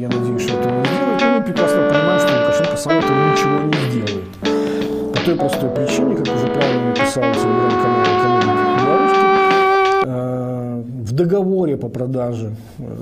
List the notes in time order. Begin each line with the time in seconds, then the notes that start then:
0.10 E1 D3 G3 A3 F#4, kick, closed hi-hat
0.48 B3, closed hi-hat
0.69 kick
0.85 C#4, snare, closed hi-hat
1.19 C#4, closed hi-hat
1.54 G3 A3 D4 A4, kick, closed hi-hat
1.78 muted upright bass stroke
1.92 F#1 D4, kick, closed hi-hat
2.27 snare, closed hi-hat
2.64 kick, closed hi-hat
2.89 E4
2.98 E1 G3 A3 D4 A4, kick, closed hi-hat
3.03 G4
3.36 closed hi-hat
3.58 kick
3.73 snare, closed hi-hat
4.07 closed hi-hat
4.43 G3 A3 D4 A4, closed hi-hat
4.67 muted upright bass stroke, kick
4.81 B1, kick, closed hi-hat
5.16 snare, closed hi-hat
5.39 C#5 F#5
5.53 G1 B4 E5, kick, closed hi-hat
5.76 A4 D5
5.88 F#1 A3 B3 E4 G#4, kick, closed hi-hat
6.25 B3, closed hi-hat
6.47 kick
6.61 snare, closed hi-hat
6.96 C#4, closed hi-hat
7.22 C#4
7.32 A3 B3 E4 G#4, kick, closed hi-hat
7.37 F#4
7.56 muted upright bass stroke
7.70 G#1, kick, closed hi-hat
8.05 snare, closed hi-hat
8.40 E1 G3 A3 D4 F#5, kick, closed hi-hat
8.78 G4, kick, closed hi-hat
9.14 closed hi-hat
9.36 kick
9.51 snare, closed hi-hat
9.85 closed hi-hat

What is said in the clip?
я надеюсь, что это он и сделает, но мы прекрасно понимаем, что Лукашенко сам этого ничего не сделает. По той простой причине, как уже правильно написал телеграм-канал «Экономика по-белорусски», Э, в договоре по продаже э,